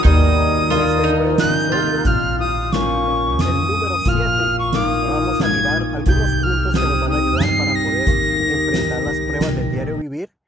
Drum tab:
HH |x-x-x-|x-x-x-|x-x-x-|x-x-x-|
SD |----o-|--o-o-|--o-o-|--o-o-|
BD |o-----|o-----|o-----|o-----|

HH |x-x-x-|
SD |--o-o-|
BD |o-----|